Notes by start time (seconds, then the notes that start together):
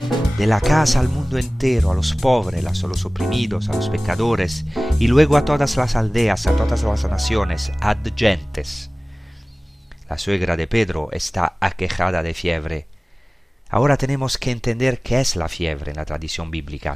Already playing: B2 D3 D4
0.10 E3 A3 B3 C#4 G#4, snare
0.24 A2, kick, crash
0.62 A#2 C#4 E4 F#4 B4, closed hi-hat
0.88 snare, open hi-hat
1.01 E2, open hi-hat
1.39 A#2, closed hi-hat
1.66 open hi-hat
1.78 D#2, open hi-hat
2.18 A#2, closed hi-hat
2.43 open hi-hat
2.56 F#2, open hi-hat
2.95 F#2, closed hi-hat
3.19 A3 C4 E4 F#4, open hi-hat
3.33 G#2, open hi-hat
3.71 A3 C4 E4 F#4, closed hi-hat
3.98 open hi-hat
4.10 D#2, open hi-hat
4.51 closed hi-hat
4.75 A3 C4 E4 F#4, muted upright bass stroke
4.90 D2, open hi-hat
5.32 A3 C4 E4 F#4, closed hi-hat
5.74 A1, open hi-hat
6.18 closed hi-hat
6.45 C#2 C#3 C#4 D#4 E4 B4, kick, crash
7.08 D#5
7.15 F#5
7.23 B5
7.32 D#6
7.42 F#6
7.53 B6
7.65 D#7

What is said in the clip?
de la casa al mundo entero, a los pobres, a los oprimidos, a los pecadores, y luego a todas las aldeas, a todas las naciones, ad gentes. La suegra de Pedro está aquejada de fiebre. Ahora tenemos que entender qué es la fiebre en la tradición bíblica.